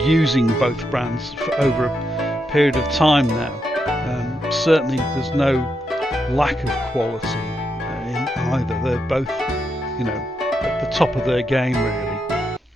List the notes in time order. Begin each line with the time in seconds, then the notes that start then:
Already playing: E4 G#4 B4 E5
0.24 E4 G#4 E5
0.48 A1 D4 E4 A4 D5
0.81 D4 E4 D5
1.04 D4 E4 A4 D5
1.37 D4 E4 F#4 D5
1.52 G4 E5
1.61 A1 C#4 E4 A4 B4 E5
1.94 C#4 E4 A4
2.17 C#4 E4 A4 B4 C#5
2.50 C#4 E4 A4
2.73 D2 D4 F#4 A4 B4 D5
3.06 D4 F#4 A4
3.24 D5
3.29 D4 F#4 A4 B4 C#5
3.62 D4 F#4 A4 D5
3.76 G4 E5
3.86 A1 D4 F#4 A4 B4 F#5
4.19 D4 F#4 A4
4.41 D4 F#4 A4 B4 D5
4.75 D4 F#4 A4
4.97 E2 E4 G4 B4 E5
5.32 E4 B4 E5
5.54 E4 G4 B4 E5
5.87 E4 G4 B4 E5
5.91 E5
6.02 A4 F#5
6.10 B1 E4 G4 B4 E5 G5
6.42 E4 B4 E5
6.66 E4 G4 A4 B4 E5
6.70 G4 E5
7.00 E4 B4 E5
7.22 A1 E4 G4 A4 C#5
7.57 E4 G4 A4
7.80 E4 G4 A4 C#5
8.14 E4 G4 A4 F#5
8.27 B4 G5
8.36 E2 E4 G4 A4 C#5
8.70 E4 G4 A4
8.92 E4 G4 A4 C#5
9.26 E4 G4 A4 E5
9.39 A4 F#5
9.48 D2 E4 F#4 A4 D5
9.81 E4 F#4 A4
10.05 E4 F#4 A4 D5
10.38 E4 F#4 A4 D5
10.52 G4 E5
10.61 A1 E4 F#4 A4 D5 E5
10.94 E4 F#4 A4 D5
11.17 E4 F#4 A4 D5
11.50 E4 F#4 A4
11.73 A1 E4 G#4 A4 C#5 E5
12.06 E4 G#4 A4
12.29 A1 E4 F#4 G#4 A4 C#5 F#5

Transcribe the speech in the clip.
using both brands for over a period of time now, um, certainly there's no lack of quality uh, in either. They're both, you know, at the top of their game really.